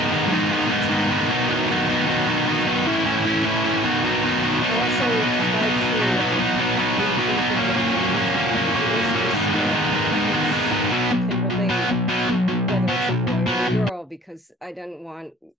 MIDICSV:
0, 0, Header, 1, 2, 480
1, 0, Start_track
1, 0, Tempo, 392927
1, 1824, Time_signature, 4, 2, 24, 8
1, 16973, End_track
2, 0, Start_track
2, 0, Title_t, "Distorted electric guitar"
2, 0, Program_c, 0, 30
2, 0, Note_on_c, 0, 51, 108
2, 0, Note_on_c, 0, 56, 111
2, 0, Note_on_c, 0, 59, 99
2, 0, Note_on_c, 0, 63, 119
2, 126, Note_off_c, 0, 51, 0
2, 131, Note_on_c, 0, 44, 99
2, 132, Note_off_c, 0, 56, 0
2, 141, Note_on_c, 0, 51, 116
2, 147, Note_on_c, 0, 56, 116
2, 150, Note_off_c, 0, 59, 0
2, 151, Note_off_c, 0, 63, 0
2, 155, Note_on_c, 0, 59, 105
2, 156, Note_on_c, 0, 63, 105
2, 365, Note_off_c, 0, 44, 0
2, 373, Note_off_c, 0, 51, 0
2, 380, Note_on_c, 0, 44, 92
2, 381, Note_off_c, 0, 56, 0
2, 388, Note_on_c, 0, 51, 98
2, 394, Note_off_c, 0, 59, 0
2, 396, Note_on_c, 0, 56, 92
2, 399, Note_on_c, 0, 59, 104
2, 402, Note_off_c, 0, 63, 0
2, 407, Note_on_c, 0, 63, 108
2, 596, Note_off_c, 0, 44, 0
2, 606, Note_off_c, 0, 51, 0
2, 611, Note_on_c, 0, 44, 97
2, 612, Note_off_c, 0, 56, 0
2, 614, Note_off_c, 0, 59, 0
2, 621, Note_on_c, 0, 51, 91
2, 624, Note_off_c, 0, 63, 0
2, 626, Note_on_c, 0, 56, 95
2, 629, Note_on_c, 0, 59, 99
2, 639, Note_on_c, 0, 63, 92
2, 832, Note_off_c, 0, 44, 0
2, 843, Note_off_c, 0, 51, 0
2, 846, Note_on_c, 0, 44, 93
2, 851, Note_off_c, 0, 56, 0
2, 853, Note_off_c, 0, 59, 0
2, 858, Note_on_c, 0, 51, 96
2, 865, Note_off_c, 0, 63, 0
2, 866, Note_on_c, 0, 56, 100
2, 868, Note_on_c, 0, 59, 115
2, 880, Note_on_c, 0, 63, 116
2, 1069, Note_off_c, 0, 44, 0
2, 1077, Note_off_c, 0, 51, 0
2, 1082, Note_off_c, 0, 56, 0
2, 1083, Note_on_c, 0, 44, 89
2, 1092, Note_on_c, 0, 51, 90
2, 1096, Note_off_c, 0, 59, 0
2, 1097, Note_on_c, 0, 56, 88
2, 1104, Note_off_c, 0, 63, 0
2, 1111, Note_on_c, 0, 59, 101
2, 1119, Note_on_c, 0, 63, 104
2, 1320, Note_off_c, 0, 44, 0
2, 1325, Note_off_c, 0, 51, 0
2, 1335, Note_on_c, 0, 44, 98
2, 1340, Note_on_c, 0, 51, 94
2, 1341, Note_off_c, 0, 56, 0
2, 1346, Note_off_c, 0, 59, 0
2, 1352, Note_off_c, 0, 63, 0
2, 1355, Note_on_c, 0, 56, 95
2, 1360, Note_on_c, 0, 59, 97
2, 1367, Note_on_c, 0, 63, 94
2, 1564, Note_off_c, 0, 44, 0
2, 1567, Note_off_c, 0, 51, 0
2, 1569, Note_on_c, 0, 47, 95
2, 1575, Note_off_c, 0, 56, 0
2, 1578, Note_off_c, 0, 59, 0
2, 1581, Note_off_c, 0, 63, 0
2, 1581, Note_on_c, 0, 51, 104
2, 1590, Note_on_c, 0, 54, 113
2, 1596, Note_on_c, 0, 59, 120
2, 1606, Note_on_c, 0, 63, 126
2, 1802, Note_off_c, 0, 47, 0
2, 1810, Note_off_c, 0, 51, 0
2, 1816, Note_on_c, 0, 47, 105
2, 1818, Note_off_c, 0, 54, 0
2, 1824, Note_off_c, 0, 59, 0
2, 1825, Note_on_c, 0, 51, 110
2, 1830, Note_off_c, 0, 63, 0
2, 1833, Note_on_c, 0, 54, 109
2, 1839, Note_on_c, 0, 59, 107
2, 1845, Note_on_c, 0, 63, 108
2, 2058, Note_off_c, 0, 47, 0
2, 2068, Note_off_c, 0, 51, 0
2, 2073, Note_on_c, 0, 47, 96
2, 2078, Note_off_c, 0, 54, 0
2, 2082, Note_off_c, 0, 59, 0
2, 2083, Note_on_c, 0, 51, 100
2, 2090, Note_off_c, 0, 63, 0
2, 2092, Note_on_c, 0, 54, 116
2, 2096, Note_on_c, 0, 59, 127
2, 2104, Note_on_c, 0, 63, 121
2, 2292, Note_off_c, 0, 47, 0
2, 2302, Note_off_c, 0, 51, 0
2, 2303, Note_off_c, 0, 54, 0
2, 2307, Note_on_c, 0, 47, 98
2, 2315, Note_off_c, 0, 59, 0
2, 2317, Note_on_c, 0, 51, 89
2, 2318, Note_on_c, 0, 54, 103
2, 2324, Note_off_c, 0, 63, 0
2, 2330, Note_on_c, 0, 59, 104
2, 2339, Note_on_c, 0, 63, 111
2, 2521, Note_off_c, 0, 47, 0
2, 2534, Note_off_c, 0, 51, 0
2, 2535, Note_on_c, 0, 47, 88
2, 2536, Note_off_c, 0, 54, 0
2, 2545, Note_off_c, 0, 59, 0
2, 2548, Note_on_c, 0, 51, 100
2, 2551, Note_on_c, 0, 54, 91
2, 2555, Note_off_c, 0, 63, 0
2, 2560, Note_on_c, 0, 59, 97
2, 2569, Note_on_c, 0, 63, 101
2, 2763, Note_off_c, 0, 47, 0
2, 2767, Note_off_c, 0, 51, 0
2, 2774, Note_off_c, 0, 54, 0
2, 2778, Note_on_c, 0, 47, 105
2, 2782, Note_on_c, 0, 51, 99
2, 2783, Note_off_c, 0, 59, 0
2, 2789, Note_on_c, 0, 54, 99
2, 2792, Note_off_c, 0, 63, 0
2, 2798, Note_on_c, 0, 59, 103
2, 2806, Note_on_c, 0, 63, 104
2, 2997, Note_off_c, 0, 47, 0
2, 3006, Note_off_c, 0, 51, 0
2, 3012, Note_on_c, 0, 47, 105
2, 3013, Note_off_c, 0, 54, 0
2, 3021, Note_off_c, 0, 59, 0
2, 3021, Note_on_c, 0, 51, 84
2, 3027, Note_off_c, 0, 63, 0
2, 3027, Note_on_c, 0, 54, 95
2, 3035, Note_on_c, 0, 59, 99
2, 3041, Note_on_c, 0, 63, 101
2, 3241, Note_off_c, 0, 47, 0
2, 3248, Note_off_c, 0, 51, 0
2, 3256, Note_on_c, 0, 47, 83
2, 3258, Note_off_c, 0, 54, 0
2, 3262, Note_on_c, 0, 51, 91
2, 3265, Note_off_c, 0, 59, 0
2, 3270, Note_off_c, 0, 63, 0
2, 3273, Note_on_c, 0, 54, 100
2, 3279, Note_on_c, 0, 59, 102
2, 3285, Note_on_c, 0, 63, 96
2, 3485, Note_off_c, 0, 47, 0
2, 3488, Note_off_c, 0, 51, 0
2, 3493, Note_off_c, 0, 54, 0
2, 3496, Note_off_c, 0, 59, 0
2, 3496, Note_on_c, 0, 45, 99
2, 3499, Note_off_c, 0, 63, 0
2, 3507, Note_on_c, 0, 52, 104
2, 3511, Note_on_c, 0, 57, 101
2, 3522, Note_on_c, 0, 61, 114
2, 3523, Note_on_c, 0, 64, 105
2, 3708, Note_off_c, 0, 45, 0
2, 3721, Note_off_c, 0, 52, 0
2, 3722, Note_on_c, 0, 45, 97
2, 3723, Note_off_c, 0, 57, 0
2, 3730, Note_off_c, 0, 61, 0
2, 3736, Note_on_c, 0, 52, 92
2, 3738, Note_on_c, 0, 57, 104
2, 3740, Note_off_c, 0, 64, 0
2, 3745, Note_on_c, 0, 61, 106
2, 3754, Note_on_c, 0, 64, 116
2, 3950, Note_off_c, 0, 45, 0
2, 3960, Note_off_c, 0, 52, 0
2, 3964, Note_on_c, 0, 45, 103
2, 3968, Note_off_c, 0, 57, 0
2, 3975, Note_on_c, 0, 52, 107
2, 3977, Note_off_c, 0, 61, 0
2, 3982, Note_off_c, 0, 64, 0
2, 3983, Note_on_c, 0, 57, 113
2, 3992, Note_on_c, 0, 61, 106
2, 3996, Note_on_c, 0, 64, 114
2, 4184, Note_off_c, 0, 45, 0
2, 4196, Note_off_c, 0, 52, 0
2, 4199, Note_on_c, 0, 45, 94
2, 4201, Note_off_c, 0, 57, 0
2, 4208, Note_off_c, 0, 61, 0
2, 4211, Note_on_c, 0, 52, 109
2, 4216, Note_on_c, 0, 57, 98
2, 4218, Note_off_c, 0, 64, 0
2, 4222, Note_on_c, 0, 61, 90
2, 4232, Note_on_c, 0, 64, 102
2, 4430, Note_off_c, 0, 45, 0
2, 4437, Note_off_c, 0, 52, 0
2, 4444, Note_on_c, 0, 45, 78
2, 4445, Note_off_c, 0, 57, 0
2, 4452, Note_on_c, 0, 52, 91
2, 4453, Note_off_c, 0, 61, 0
2, 4459, Note_off_c, 0, 64, 0
2, 4460, Note_on_c, 0, 57, 100
2, 4468, Note_on_c, 0, 61, 103
2, 4474, Note_on_c, 0, 64, 110
2, 4677, Note_off_c, 0, 45, 0
2, 4682, Note_off_c, 0, 52, 0
2, 4682, Note_on_c, 0, 47, 92
2, 4686, Note_off_c, 0, 57, 0
2, 4690, Note_off_c, 0, 61, 0
2, 4693, Note_off_c, 0, 64, 0
2, 4694, Note_on_c, 0, 51, 98
2, 4700, Note_on_c, 0, 54, 97
2, 4702, Note_on_c, 0, 59, 93
2, 4712, Note_on_c, 0, 63, 104
2, 4914, Note_off_c, 0, 47, 0
2, 4924, Note_off_c, 0, 51, 0
2, 4928, Note_on_c, 0, 47, 98
2, 4930, Note_off_c, 0, 54, 0
2, 4939, Note_off_c, 0, 59, 0
2, 4939, Note_on_c, 0, 51, 92
2, 4944, Note_on_c, 0, 54, 96
2, 4945, Note_off_c, 0, 63, 0
2, 4953, Note_on_c, 0, 59, 93
2, 4960, Note_on_c, 0, 63, 99
2, 5143, Note_off_c, 0, 47, 0
2, 5158, Note_on_c, 0, 47, 77
2, 5160, Note_off_c, 0, 51, 0
2, 5163, Note_off_c, 0, 54, 0
2, 5173, Note_off_c, 0, 59, 0
2, 5175, Note_on_c, 0, 51, 86
2, 5178, Note_off_c, 0, 63, 0
2, 5178, Note_on_c, 0, 54, 87
2, 5188, Note_on_c, 0, 59, 83
2, 5192, Note_on_c, 0, 63, 92
2, 5387, Note_off_c, 0, 47, 0
2, 5395, Note_off_c, 0, 51, 0
2, 5402, Note_on_c, 0, 47, 90
2, 5407, Note_off_c, 0, 54, 0
2, 5410, Note_on_c, 0, 51, 86
2, 5414, Note_off_c, 0, 59, 0
2, 5419, Note_off_c, 0, 63, 0
2, 5421, Note_on_c, 0, 54, 90
2, 5428, Note_on_c, 0, 59, 84
2, 5433, Note_on_c, 0, 63, 103
2, 5632, Note_off_c, 0, 47, 0
2, 5640, Note_off_c, 0, 51, 0
2, 5643, Note_off_c, 0, 54, 0
2, 5646, Note_on_c, 0, 47, 112
2, 5650, Note_off_c, 0, 59, 0
2, 5652, Note_off_c, 0, 63, 0
2, 5658, Note_on_c, 0, 54, 108
2, 5662, Note_on_c, 0, 59, 97
2, 5676, Note_on_c, 0, 63, 100
2, 5872, Note_off_c, 0, 47, 0
2, 5877, Note_on_c, 0, 47, 99
2, 5884, Note_off_c, 0, 54, 0
2, 5887, Note_off_c, 0, 59, 0
2, 5889, Note_on_c, 0, 54, 105
2, 5892, Note_on_c, 0, 59, 106
2, 5898, Note_off_c, 0, 63, 0
2, 5903, Note_on_c, 0, 63, 110
2, 6122, Note_off_c, 0, 47, 0
2, 6127, Note_on_c, 0, 47, 100
2, 6131, Note_off_c, 0, 54, 0
2, 6136, Note_off_c, 0, 59, 0
2, 6136, Note_on_c, 0, 54, 87
2, 6141, Note_off_c, 0, 63, 0
2, 6141, Note_on_c, 0, 59, 114
2, 6146, Note_on_c, 0, 63, 99
2, 6360, Note_off_c, 0, 47, 0
2, 6374, Note_on_c, 0, 47, 86
2, 6375, Note_off_c, 0, 59, 0
2, 6379, Note_off_c, 0, 54, 0
2, 6384, Note_off_c, 0, 63, 0
2, 6384, Note_on_c, 0, 54, 91
2, 6389, Note_on_c, 0, 59, 99
2, 6398, Note_on_c, 0, 63, 114
2, 6591, Note_off_c, 0, 47, 0
2, 6605, Note_on_c, 0, 47, 101
2, 6608, Note_off_c, 0, 59, 0
2, 6613, Note_off_c, 0, 54, 0
2, 6618, Note_off_c, 0, 63, 0
2, 6618, Note_on_c, 0, 54, 107
2, 6623, Note_on_c, 0, 59, 100
2, 6632, Note_on_c, 0, 63, 121
2, 6838, Note_off_c, 0, 47, 0
2, 6852, Note_on_c, 0, 47, 83
2, 6853, Note_off_c, 0, 59, 0
2, 6858, Note_off_c, 0, 54, 0
2, 6863, Note_on_c, 0, 54, 82
2, 6866, Note_off_c, 0, 63, 0
2, 6868, Note_on_c, 0, 59, 101
2, 6880, Note_on_c, 0, 63, 102
2, 7072, Note_off_c, 0, 47, 0
2, 7087, Note_on_c, 0, 47, 91
2, 7092, Note_off_c, 0, 59, 0
2, 7096, Note_off_c, 0, 54, 0
2, 7101, Note_on_c, 0, 54, 79
2, 7104, Note_off_c, 0, 63, 0
2, 7107, Note_on_c, 0, 59, 88
2, 7119, Note_on_c, 0, 63, 85
2, 7315, Note_off_c, 0, 47, 0
2, 7330, Note_on_c, 0, 47, 90
2, 7334, Note_off_c, 0, 54, 0
2, 7334, Note_off_c, 0, 59, 0
2, 7339, Note_off_c, 0, 63, 0
2, 7339, Note_on_c, 0, 54, 100
2, 7349, Note_on_c, 0, 59, 96
2, 7354, Note_on_c, 0, 63, 99
2, 7547, Note_off_c, 0, 47, 0
2, 7562, Note_on_c, 0, 47, 96
2, 7565, Note_off_c, 0, 59, 0
2, 7571, Note_off_c, 0, 54, 0
2, 7572, Note_off_c, 0, 63, 0
2, 7576, Note_on_c, 0, 54, 112
2, 7580, Note_on_c, 0, 59, 115
2, 7587, Note_on_c, 0, 63, 122
2, 7785, Note_off_c, 0, 47, 0
2, 7800, Note_on_c, 0, 47, 94
2, 7806, Note_off_c, 0, 54, 0
2, 7810, Note_off_c, 0, 59, 0
2, 7811, Note_off_c, 0, 63, 0
2, 7811, Note_on_c, 0, 54, 117
2, 7824, Note_on_c, 0, 59, 115
2, 7826, Note_on_c, 0, 63, 117
2, 8039, Note_off_c, 0, 47, 0
2, 8050, Note_off_c, 0, 54, 0
2, 8050, Note_off_c, 0, 59, 0
2, 8054, Note_on_c, 0, 47, 82
2, 8055, Note_on_c, 0, 54, 104
2, 8060, Note_off_c, 0, 63, 0
2, 8064, Note_on_c, 0, 59, 105
2, 8074, Note_on_c, 0, 63, 98
2, 8259, Note_off_c, 0, 47, 0
2, 8274, Note_on_c, 0, 47, 94
2, 8280, Note_off_c, 0, 54, 0
2, 8283, Note_off_c, 0, 59, 0
2, 8285, Note_on_c, 0, 54, 93
2, 8290, Note_off_c, 0, 63, 0
2, 8297, Note_on_c, 0, 59, 107
2, 8304, Note_on_c, 0, 63, 91
2, 8512, Note_off_c, 0, 47, 0
2, 8515, Note_off_c, 0, 54, 0
2, 8525, Note_off_c, 0, 59, 0
2, 8526, Note_on_c, 0, 47, 92
2, 8530, Note_on_c, 0, 54, 95
2, 8537, Note_off_c, 0, 63, 0
2, 8540, Note_on_c, 0, 59, 119
2, 8551, Note_on_c, 0, 63, 104
2, 8750, Note_off_c, 0, 47, 0
2, 8760, Note_off_c, 0, 54, 0
2, 8765, Note_on_c, 0, 47, 76
2, 8771, Note_off_c, 0, 59, 0
2, 8773, Note_off_c, 0, 63, 0
2, 8775, Note_on_c, 0, 54, 91
2, 8786, Note_on_c, 0, 59, 94
2, 8788, Note_on_c, 0, 63, 96
2, 8982, Note_off_c, 0, 47, 0
2, 8992, Note_off_c, 0, 54, 0
2, 8996, Note_on_c, 0, 47, 84
2, 9002, Note_off_c, 0, 59, 0
2, 9007, Note_on_c, 0, 54, 86
2, 9009, Note_off_c, 0, 63, 0
2, 9017, Note_on_c, 0, 59, 94
2, 9024, Note_on_c, 0, 63, 107
2, 9224, Note_off_c, 0, 47, 0
2, 9226, Note_off_c, 0, 54, 0
2, 9229, Note_on_c, 0, 46, 96
2, 9240, Note_on_c, 0, 54, 95
2, 9241, Note_off_c, 0, 59, 0
2, 9245, Note_off_c, 0, 63, 0
2, 9250, Note_on_c, 0, 58, 120
2, 9256, Note_on_c, 0, 61, 114
2, 9452, Note_off_c, 0, 46, 0
2, 9464, Note_off_c, 0, 54, 0
2, 9467, Note_on_c, 0, 46, 96
2, 9469, Note_off_c, 0, 58, 0
2, 9475, Note_off_c, 0, 61, 0
2, 9479, Note_on_c, 0, 54, 107
2, 9483, Note_on_c, 0, 58, 114
2, 9490, Note_on_c, 0, 61, 121
2, 9703, Note_off_c, 0, 46, 0
2, 9714, Note_off_c, 0, 54, 0
2, 9718, Note_on_c, 0, 46, 97
2, 9719, Note_off_c, 0, 58, 0
2, 9726, Note_off_c, 0, 61, 0
2, 9729, Note_on_c, 0, 54, 107
2, 9733, Note_on_c, 0, 58, 104
2, 9740, Note_on_c, 0, 61, 111
2, 9948, Note_off_c, 0, 46, 0
2, 9957, Note_off_c, 0, 54, 0
2, 9961, Note_off_c, 0, 58, 0
2, 9963, Note_on_c, 0, 46, 93
2, 9965, Note_off_c, 0, 61, 0
2, 9972, Note_on_c, 0, 54, 105
2, 9976, Note_on_c, 0, 58, 111
2, 9980, Note_on_c, 0, 61, 97
2, 10182, Note_off_c, 0, 46, 0
2, 10193, Note_off_c, 0, 54, 0
2, 10197, Note_on_c, 0, 46, 87
2, 10201, Note_off_c, 0, 58, 0
2, 10207, Note_off_c, 0, 61, 0
2, 10208, Note_on_c, 0, 54, 90
2, 10215, Note_on_c, 0, 58, 109
2, 10222, Note_on_c, 0, 61, 104
2, 10423, Note_off_c, 0, 46, 0
2, 10433, Note_off_c, 0, 54, 0
2, 10437, Note_on_c, 0, 46, 106
2, 10441, Note_off_c, 0, 58, 0
2, 10447, Note_on_c, 0, 54, 97
2, 10448, Note_off_c, 0, 61, 0
2, 10456, Note_on_c, 0, 58, 99
2, 10462, Note_on_c, 0, 61, 111
2, 10665, Note_off_c, 0, 46, 0
2, 10675, Note_off_c, 0, 54, 0
2, 10679, Note_on_c, 0, 46, 77
2, 10684, Note_off_c, 0, 58, 0
2, 10689, Note_on_c, 0, 54, 94
2, 10691, Note_off_c, 0, 61, 0
2, 10699, Note_on_c, 0, 58, 93
2, 10706, Note_on_c, 0, 61, 96
2, 10907, Note_off_c, 0, 46, 0
2, 10913, Note_off_c, 0, 54, 0
2, 10918, Note_off_c, 0, 58, 0
2, 10922, Note_on_c, 0, 46, 81
2, 10928, Note_off_c, 0, 61, 0
2, 10928, Note_on_c, 0, 54, 88
2, 10932, Note_on_c, 0, 58, 87
2, 10943, Note_on_c, 0, 61, 86
2, 11147, Note_off_c, 0, 46, 0
2, 11155, Note_off_c, 0, 54, 0
2, 11162, Note_on_c, 0, 46, 92
2, 11165, Note_off_c, 0, 58, 0
2, 11169, Note_on_c, 0, 54, 98
2, 11170, Note_off_c, 0, 61, 0
2, 11180, Note_on_c, 0, 58, 94
2, 11185, Note_on_c, 0, 61, 100
2, 11392, Note_off_c, 0, 46, 0
2, 11396, Note_off_c, 0, 54, 0
2, 11398, Note_on_c, 0, 44, 104
2, 11401, Note_off_c, 0, 58, 0
2, 11403, Note_off_c, 0, 61, 0
2, 11410, Note_on_c, 0, 51, 104
2, 11413, Note_on_c, 0, 56, 111
2, 11423, Note_on_c, 0, 59, 100
2, 11430, Note_on_c, 0, 63, 107
2, 11628, Note_off_c, 0, 44, 0
2, 11640, Note_off_c, 0, 51, 0
2, 11642, Note_on_c, 0, 44, 102
2, 11650, Note_off_c, 0, 56, 0
2, 11655, Note_on_c, 0, 51, 92
2, 11657, Note_off_c, 0, 59, 0
2, 11663, Note_off_c, 0, 63, 0
2, 11665, Note_on_c, 0, 56, 111
2, 11672, Note_on_c, 0, 59, 112
2, 11678, Note_on_c, 0, 63, 115
2, 11871, Note_off_c, 0, 44, 0
2, 11881, Note_off_c, 0, 51, 0
2, 11886, Note_on_c, 0, 44, 97
2, 11892, Note_off_c, 0, 56, 0
2, 11896, Note_on_c, 0, 51, 91
2, 11899, Note_off_c, 0, 59, 0
2, 11903, Note_off_c, 0, 63, 0
2, 11907, Note_on_c, 0, 56, 95
2, 11913, Note_on_c, 0, 59, 99
2, 11918, Note_on_c, 0, 63, 109
2, 12119, Note_off_c, 0, 44, 0
2, 12128, Note_off_c, 0, 51, 0
2, 12134, Note_on_c, 0, 44, 81
2, 12139, Note_off_c, 0, 56, 0
2, 12143, Note_on_c, 0, 51, 86
2, 12146, Note_off_c, 0, 59, 0
2, 12151, Note_off_c, 0, 63, 0
2, 12154, Note_on_c, 0, 56, 86
2, 12160, Note_on_c, 0, 59, 97
2, 12166, Note_on_c, 0, 63, 104
2, 12352, Note_off_c, 0, 44, 0
2, 12365, Note_off_c, 0, 51, 0
2, 12367, Note_on_c, 0, 44, 100
2, 12375, Note_off_c, 0, 56, 0
2, 12377, Note_off_c, 0, 59, 0
2, 12379, Note_on_c, 0, 51, 104
2, 12388, Note_off_c, 0, 63, 0
2, 12389, Note_on_c, 0, 56, 109
2, 12392, Note_on_c, 0, 59, 103
2, 12402, Note_on_c, 0, 63, 98
2, 12594, Note_off_c, 0, 44, 0
2, 12604, Note_off_c, 0, 51, 0
2, 12608, Note_on_c, 0, 44, 86
2, 12610, Note_off_c, 0, 56, 0
2, 12618, Note_on_c, 0, 51, 80
2, 12621, Note_off_c, 0, 59, 0
2, 12621, Note_off_c, 0, 63, 0
2, 12625, Note_on_c, 0, 56, 93
2, 12635, Note_on_c, 0, 63, 93
2, 12636, Note_on_c, 0, 59, 95
2, 12830, Note_off_c, 0, 44, 0
2, 12837, Note_off_c, 0, 51, 0
2, 12845, Note_off_c, 0, 56, 0
2, 12845, Note_on_c, 0, 44, 73
2, 12850, Note_off_c, 0, 59, 0
2, 12852, Note_on_c, 0, 51, 87
2, 12860, Note_off_c, 0, 63, 0
2, 12860, Note_on_c, 0, 56, 87
2, 12865, Note_on_c, 0, 59, 89
2, 12874, Note_on_c, 0, 63, 100
2, 13070, Note_off_c, 0, 44, 0
2, 13080, Note_off_c, 0, 51, 0
2, 13084, Note_on_c, 0, 44, 105
2, 13088, Note_off_c, 0, 56, 0
2, 13094, Note_on_c, 0, 51, 97
2, 13095, Note_off_c, 0, 59, 0
2, 13096, Note_off_c, 0, 63, 0
2, 13103, Note_on_c, 0, 56, 104
2, 13109, Note_on_c, 0, 59, 106
2, 13111, Note_on_c, 0, 63, 104
2, 13313, Note_off_c, 0, 44, 0
2, 13319, Note_off_c, 0, 51, 0
2, 13323, Note_off_c, 0, 56, 0
2, 13326, Note_off_c, 0, 59, 0
2, 13327, Note_off_c, 0, 63, 0
2, 13332, Note_on_c, 0, 47, 90
2, 13338, Note_on_c, 0, 54, 99
2, 13346, Note_on_c, 0, 59, 100
2, 13557, Note_off_c, 0, 47, 0
2, 13560, Note_off_c, 0, 54, 0
2, 13565, Note_off_c, 0, 59, 0
2, 13572, Note_on_c, 0, 47, 79
2, 13574, Note_on_c, 0, 54, 93
2, 13788, Note_off_c, 0, 47, 0
2, 13789, Note_off_c, 0, 54, 0
2, 13813, Note_on_c, 0, 47, 86
2, 13818, Note_on_c, 0, 54, 84
2, 14029, Note_off_c, 0, 47, 0
2, 14031, Note_off_c, 0, 54, 0
2, 14046, Note_on_c, 0, 47, 67
2, 14052, Note_on_c, 0, 54, 85
2, 14266, Note_off_c, 0, 47, 0
2, 14269, Note_off_c, 0, 54, 0
2, 14281, Note_on_c, 0, 47, 81
2, 14294, Note_on_c, 0, 54, 84
2, 14304, Note_on_c, 0, 59, 97
2, 14505, Note_off_c, 0, 47, 0
2, 14513, Note_off_c, 0, 54, 0
2, 14519, Note_on_c, 0, 47, 80
2, 14524, Note_off_c, 0, 59, 0
2, 14528, Note_on_c, 0, 54, 79
2, 14743, Note_off_c, 0, 47, 0
2, 14747, Note_off_c, 0, 54, 0
2, 14765, Note_on_c, 0, 47, 90
2, 14776, Note_on_c, 0, 54, 87
2, 14784, Note_on_c, 0, 59, 93
2, 14996, Note_off_c, 0, 47, 0
2, 15001, Note_off_c, 0, 54, 0
2, 15006, Note_off_c, 0, 59, 0
2, 15019, Note_on_c, 0, 47, 75
2, 15029, Note_on_c, 0, 54, 86
2, 15234, Note_off_c, 0, 47, 0
2, 15239, Note_off_c, 0, 54, 0
2, 15248, Note_on_c, 0, 47, 76
2, 15254, Note_on_c, 0, 54, 94
2, 15468, Note_off_c, 0, 47, 0
2, 15472, Note_off_c, 0, 54, 0
2, 15493, Note_on_c, 0, 47, 81
2, 15501, Note_on_c, 0, 54, 85
2, 15712, Note_off_c, 0, 47, 0
2, 15715, Note_off_c, 0, 54, 0
2, 15731, Note_on_c, 0, 47, 98
2, 15743, Note_on_c, 0, 54, 99
2, 15753, Note_on_c, 0, 59, 117
2, 15960, Note_off_c, 0, 47, 0
2, 15967, Note_off_c, 0, 54, 0
2, 15971, Note_off_c, 0, 59, 0
2, 15979, Note_on_c, 0, 47, 80
2, 15980, Note_on_c, 0, 54, 80
2, 16195, Note_off_c, 0, 47, 0
2, 16196, Note_off_c, 0, 54, 0
2, 16211, Note_on_c, 0, 47, 82
2, 16221, Note_on_c, 0, 54, 81
2, 16432, Note_off_c, 0, 47, 0
2, 16437, Note_off_c, 0, 54, 0
2, 16444, Note_on_c, 0, 47, 90
2, 16457, Note_on_c, 0, 54, 97
2, 16461, Note_on_c, 0, 59, 98
2, 16678, Note_off_c, 0, 47, 0
2, 16685, Note_off_c, 0, 54, 0
2, 16687, Note_off_c, 0, 59, 0
2, 16702, Note_on_c, 0, 47, 68
2, 16706, Note_on_c, 0, 54, 85
2, 16918, Note_off_c, 0, 47, 0
2, 16920, Note_off_c, 0, 54, 0
2, 16973, End_track
0, 0, End_of_file